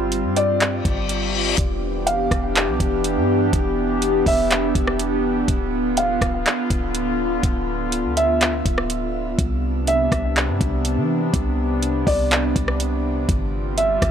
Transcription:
Already playing: 808-style bass G1, ambient pad G3 C4 F4
0.12 closed hi-hat
0.24 808-style bass G2
0.36 felt piano D5, closed hi-hat
0.60 clap, closed hi-hat, reverse cymbal
0.85 808-style bass G1, kick, closed hi-hat
1.09 closed hi-hat
1.58 808-style bass E1, ambient pad E3 B3 D4 G4, kick, closed hi-hat
2.07 felt piano F5, closed hi-hat
2.31 808-style bass E1, kick, cross-stick, closed hi-hat
2.56 clap, closed hi-hat
2.68 808-style bass B1
2.80 808-style bass E1, kick, closed hi-hat
3.04 closed hi-hat
3.17 808-style bass G2
3.53 808-style bass E1, kick, closed hi-hat
4.02 closed hi-hat
4.26 808-style bass E1, felt piano E5, kick, open hi-hat
4.51 clap, closed hi-hat
4.75 808-style bass E1, kick, closed hi-hat
4.87 cross-stick
4.99 closed hi-hat
5.48 808-style bass D1, ambient pad D3 F4, kick, closed hi-hat
5.97 felt piano F5, closed hi-hat
6.22 808-style bass D1, kick, cross-stick, closed hi-hat
6.46 clap, closed hi-hat
6.70 808-style bass D1, kick, closed hi-hat
6.95 closed hi-hat
7.43 808-style bass D1, kick, closed hi-hat
7.92 closed hi-hat
8.04 808-style bass D2
8.17 felt piano E5, closed hi-hat
8.41 clap, closed hi-hat
8.66 808-style bass D1, kick, closed hi-hat
8.78 cross-stick
8.90 closed hi-hat
9.38 808-style bass C2, ambient pad C3 B3 D4, kick, closed hi-hat
9.87 felt piano E5, closed hi-hat
10.12 808-style bass C2, kick, cross-stick, closed hi-hat
10.36 clap, closed hi-hat
10.48 808-style bass G2
10.61 808-style bass C2, kick, closed hi-hat
10.85 closed hi-hat
10.97 808-style bass E3
11.34 808-style bass C2, kick, closed hi-hat
11.83 closed hi-hat
12.07 808-style bass C2, felt piano D5, kick, open hi-hat
12.31 clap, closed hi-hat
12.56 808-style bass C2, kick, closed hi-hat
12.68 cross-stick
12.80 closed hi-hat
13.29 808-style bass G1, ambient pad G3 C4 F4, kick, closed hi-hat
13.78 felt piano E5, closed hi-hat
14.02 808-style bass G1, kick, cross-stick, closed hi-hat

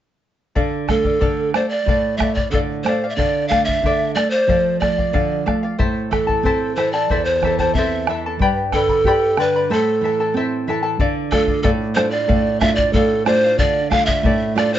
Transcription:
0.55 nylon-string guitar D3, charango A4 D5 F5, bombo low
0.88 nylon-string guitar A3, charango A4 D5 F5, pan flute A4, bombo rim, bombo low
1.04 charango D5 F5, bombo low
1.21 nylon-string guitar D3, charango A4 D5 F5, bombo low
1.54 nylon-string guitar A3, charango A4 D5 F5, pan flute C5, bombo rim
1.69 pan flute D5, charango D5 F5
1.86 nylon-string guitar A2, charango A4 D5 F5, bombo low
2.18 nylon-string guitar A3, charango A4 D5, pan flute E5, bombo rim, bombo low
2.22 charango F5
2.35 pan flute D5, charango F5, bombo low
2.39 charango D5
2.51 nylon-string guitar D3, pan flute A4, charango A4 D5 F5, bombo low
2.84 nylon-string guitar A3, charango A4, pan flute C5, bombo rim
2.88 charango D5 F5
3.04 charango D5 F5
3.10 pan flute E5
3.16 nylon-string guitar D3, charango A4 D5 F5, pan flute D5, bombo low
3.48 nylon-string guitar A3, charango A4 D5 F5, pan flute F5, bombo rim, bombo low
3.65 charango D5 F5, pan flute E5, bombo low
3.83 nylon-string guitar D3, charango A4 D5, bombo low
4.15 nylon-string guitar A3, charango A4 D5, pan flute D5, bombo rim
4.19 charango F5
4.30 pan flute C5, charango F5
4.35 charango D5
4.47 nylon-string guitar F3, charango A4 D5 F5, bombo low
4.80 nylon-string guitar A3, charango A4 D5 F5, pan flute D5, bombo rim, bombo low
4.98 charango D5 F5, bombo low
5.13 nylon-string guitar D3, charango A4 D5 F5, bombo low
5.46 nylon-string guitar A3, charango A4 D5 F5, bombo rim, bombo low
5.63 charango D5 F5
5.79 nylon-string guitar A2, charango E4 A4 C5 E5 A5, bombo low
6.11 nylon-string guitar E3, charango E4 A4 E5 A5, pan flute A4, bombo rim, bombo low
6.27 charango E4 A4 A5, bombo low
6.43 nylon-string guitar C4, charango E4 A4 C5 E5 A5, bombo low
6.76 nylon-string guitar E3, charango E4 A4 E5 A5, pan flute C5, bombo rim
6.92 charango E4 A4 A5, pan flute D5
7.10 nylon-string guitar E2, charango E4 A4 C5 E5 A5, bombo low
7.25 pan flute C5
7.42 nylon-string guitar E3, charango E4 E5 A5, bombo rim, bombo low
7.46 charango A4
7.59 charango E4 A4 A5, pan flute C5, bombo low
7.74 nylon-string guitar C4, charango E4 A4 C5 E5 A5, pan flute E5, bombo low
8.07 nylon-string guitar E3, charango E4 A4 E5 A5, bombo rim
8.26 charango E4 A4 A5
8.39 nylon-string guitar G2, charango G4 B4 D5 G5 B5, bombo low
8.72 nylon-string guitar D3, pan flute A4, charango B4 D5 G5 B5, bombo rim, bombo low
8.88 charango B4 D5 B5, bombo low
9.04 nylon-string guitar G4, charango G4 B4 D5 G5 B5, bombo low
9.37 nylon-string guitar D3, charango B4 D5 G5 B5, pan flute B4, bombo rim
9.56 charango B4 D5 B5
9.70 nylon-string guitar A2, charango E4 A4 C5 E5 A5, pan flute A4
10.01 nylon-string guitar E3, charango E4 A4 E5
10.05 charango A5
10.20 charango E4 A4 A5
10.34 nylon-string guitar C4, charango E4 A4 C5 E5 A5
10.67 nylon-string guitar E3, charango E4 A4 E5 A5
10.83 charango E4 A4 A5
10.99 nylon-string guitar D3, charango A4 D5 F5, bombo low
11.31 nylon-string guitar A3 D4 F4, pan flute A4, charango A4 D5 F5, bombo rim, bombo low
11.48 charango D5 F5, bombo low
11.63 nylon-string guitar A2, pan flute A4, charango A4 D5 F5, bombo low
11.95 nylon-string guitar A3 D4 F4, charango A4 D5 F5, pan flute C5, bombo rim
12.11 pan flute D5, charango D5 F5
12.28 nylon-string guitar A2, charango A4 D5 F5, bombo low
12.60 nylon-string guitar A3 D4 F4, charango A4 D5 F5, pan flute E5, bombo rim, bombo low
12.76 pan flute D5, charango F5, bombo low
12.80 charango D5
12.93 nylon-string guitar A2, pan flute A4, charango A4 D5 F5, bombo low
13.26 nylon-string guitar A3 D4 F4, charango A4 D5 F5, pan flute C5, bombo rim
13.44 charango D5 F5
13.58 nylon-string guitar D3, charango A4 D5 F5, pan flute D5, bombo low
13.90 nylon-string guitar A3 D4 F4, charango A4 D5 F5, pan flute F5, bombo rim, bombo low
14.06 pan flute E5, charango F5, bombo low
14.11 charango D5
14.23 nylon-string guitar A2, charango A4 D5, bombo low
14.55 nylon-string guitar A3 D4 F4, charango A4 D5 F5, pan flute D5, bombo rim
14.74 pan flute C5, charango D5 F5

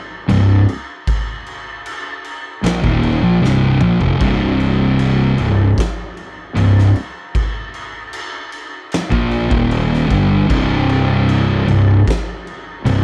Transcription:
0.28 fingered electric bass C1, distorted electric guitar C2 G2, crash
0.69 crash
1.07 kick, crash
1.46 crash
1.86 crash
2.24 crash
2.63 fingered electric bass A#1, distorted electric guitar A#2 F3, snare, crash
2.83 fingered electric bass D#1, distorted electric guitar D#2 A#2 D#3, kick
3.03 crash
3.22 fingered electric bass A#1, distorted electric guitar A#2 F3
3.41 fingered electric bass C1, distorted electric guitar C2 G2 C3, snare
3.81 fingered electric bass A#1, distorted electric guitar A#2 F3, mid tom
4.00 fingered electric bass F1, distorted electric guitar F2 C3, floor tom
4.20 fingered electric bass C1, distorted electric guitar C2 G2 C3, kick, crash
4.60 crash
4.99 crash
5.38 fingered electric bass C1, distorted electric guitar C2 G2, crash
5.78 kick, snare, crash
6.17 crash
6.55 fingered electric bass C1, distorted electric guitar C2 G2, crash
6.79 snare
6.96 crash
7.35 kick, crash
7.74 crash
8.13 crash
8.52 crash
8.92 snare, crash
9.12 fingered electric bass A#1, distorted electric guitar A#2 F3 A#3, kick
9.31 crash
9.50 fingered electric bass D#1, distorted electric guitar D#2 A#2 D#3, kick
9.71 crash
9.94 snare
10.08 fingered electric bass G1, distorted electric guitar G2 D3 G3, kick, crash
10.48 fingered electric bass C1, distorted electric guitar C2 G2 C3, kick, crash
10.89 crash
11.29 crash
11.67 fingered electric bass C1, distorted electric guitar C2 G2, crash
12.08 kick, snare, crash
12.47 crash
12.84 fingered electric bass C1, distorted electric guitar C2 G2, crash

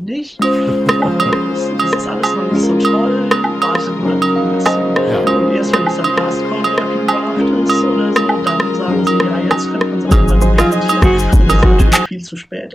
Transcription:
0.39 string section C#3 G#3 F4 C5, tine electric piano G#3 C#4 F4, high agogo
0.45 tine electric piano C5
0.89 cross-stick, high agogo
1.02 low woodblock
1.20 high agogo
1.33 cross-stick
1.79 high agogo
1.93 cross-stick
2.23 high agogo, low woodblock
2.51 string section C#3 A#4, tine electric piano G#3 C#4 F4
2.56 tine electric piano G#4
2.63 tine electric piano A#4
2.85 high agogo
3.31 cross-stick, high agogo
3.44 low woodblock
3.62 high agogo
3.75 cross-stick
4.03 tine electric piano F#3 C#4 D#4, string section F#3 D#4
4.08 tine electric piano A#4
4.22 high agogo
4.36 tine electric piano F5
4.66 tine electric piano C5 D#5, cross-stick, high agogo, low woodblock
4.96 tine electric piano G#4 C5, cross-stick
5.13 tine electric piano F#4 A#4
5.24 tine electric piano G#3 C#4 F4, string section G#3 F4 C5, high agogo
5.29 tine electric piano C5
5.73 cross-stick, high agogo
5.86 low woodblock
6.04 high agogo
6.18 cross-stick
6.64 high agogo
6.78 cross-stick
7.08 high agogo, low woodblock
7.36 tine electric piano G#3 C#4 F4, string section A#4
7.41 tine electric piano A#4
7.69 high agogo
8.16 cross-stick, high agogo
8.29 low woodblock
8.47 high agogo
8.60 cross-stick
8.88 tine electric piano F#3 C#4 D#4, string section F#3 D#4
8.93 tine electric piano G#4
8.99 tine electric piano A#4
9.07 high agogo
9.20 cross-stick
9.51 cross-stick, high agogo, low woodblock
9.81 cross-stick
10.09 808-style bass G#1, tine electric piano F#3 C4 D#4, clean electric guitar C4 G#4, string section F#4 C5 D#5 G#5, kick, high agogo, shaker
10.14 tine electric piano G#4
10.28 shaker
10.41 clean electric guitar D#4 C5, shaker
10.58 alto saxophone F4, clean electric guitar F#4 D#5, cross-stick, high agogo, shaker
10.72 clean electric guitar F#4 D#5, shaker
10.89 high agogo, shaker
11.02 808-style bass F#1, clean electric guitar D#4 C5, alto saxophone F#4, kick, cross-stick, shaker
11.19 shaker
11.33 808-style bass G#1, kick, shaker
11.49 clean electric guitar C#4 A#4, high agogo, shaker
11.63 alto saxophone F#4, kick, cross-stick
11.79 808-style bass G#1, clean electric guitar C4 G#4, shaker
11.93 clap, high agogo, low woodblock, shaker

